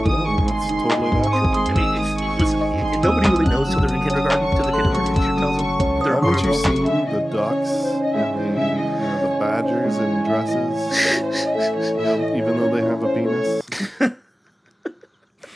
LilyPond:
<<
  \new Staff \with { instrumentName = "Synth bell" } { \time 4/4 \key cis \minor \tempo 4 = 141 r2. bis''8 dis'''8 | r2. e'''8 dis'''8 | r2. bis''8 cis'''8 | r2 dis'''8 cis'''8 r4 |
r1 | r1 | r1 | r1 | }
  \new Staff \with { instrumentName = "Violin section" } { \time 4/4 \key cis \minor dis'''8 cis'''8 bis''4~ bis''16 bis''8 cis'''16 dis'''8 bis''8 | e'''8 dis'''8 cis'''4 r8 bis''8 dis'''4 | fis'''8 e'''8 dis'''4~ dis'''16 cis'''8 e'''16 fis'''8 cis'''8 | e'''8 dis'''8 cis'''4 r8 bis''8 cis'''4 |
e''8 dis''8 cis''4~ cis''16 bis'8 dis''16 e''8 bis'8 | e''8 dis''8 cis''4 r8 bis'8 cis''4 | e''8 dis''8 cis''4~ cis''16 bis'8 dis''16 e''8 cis''8 | e''8 dis''8 cis''4 r8 bis'8 cis''4 | }
  \new Staff \with { instrumentName = "Brass ensemble" } { \time 4/4 \key cis \minor << { gis''1~ | gis''1 | a''1~ | a''1 |
gis''1~ | gis''1~ | gis''1~ | gis''1 | } \\ { <bis gis' dis''>1~ | <bis gis' dis''>1 | <cis' a' fis''>1~ | <cis' a' fis''>1 |
<cis cis' dis''>1~ | <cis cis' dis''>1 | <a, a cis''>1~ | <a, a cis''>1 | } >> }
  \new Staff \with { instrumentName = "Grand piano" } { \time 4/4 \key cis \minor dis8 gis4 dis'8 dis''8 dis'8 bis8 gis8 | dis8 gis4 dis'8 dis''8 dis'8 bis8 gis8 | cis8 fis4 cis'8 cis''8 cis'8 a8 fis8 | cis8 fis4 cis'8 cis''8 cis'8 a8 fis8 |
cis8 e4 cis'8 dis'8 cis'8 gis8 e8 | cis8 e4 cis'8 dis'8 cis'8 gis8 e8 | a,8 e4 cis'8 e'8 cis'8 a8 e8 | a,8 e4 cis'8 e'8 cis'8 a8 e8 | }
  \new Staff \with { instrumentName = "808-style bass" } { \clef bass \time 4/4 \key cis \minor gis,,8. gis,,8 fis,,8 r8. gis,8. gis,,8 gis,16 | gis,,4. gis,,8. gis,16 gis,,8 dis,8 bis,,8 | fis,,8 a,,16 fis,,4.~ fis,,16 fis,,8 a,,16 a,,8. | fis,,4. cis,8 r8 fis,8 fis,,8 fis,,8 |
r1 | r1 | r1 | r1 | }
  \new DrumStaff \with { instrumentName = "Drums" } \drummode { \time 4/4 <hh bd>8. bd16 hh8 hh8 hc8 bd16 hh16 r16 bd16 hh16 hh16 | <hh bd>4 hh8 <hh bd>8 r8. hh16 hh8 <hc hh bd>16 hh16 | <hh bd>8. bd16 hh8 hh8 hc8 bd16 hh16 r16 bd16 hh16 hh16 | <hh bd>4 hh8 <hh bd>8 r8. hh16 hh8 <hc hh bd>16 hh16 |
hh4 r4 r4 r4 | r4 r4 r4 r4 | r4 r4 r4 r4 | r4 r4 r4 r4 | }
>>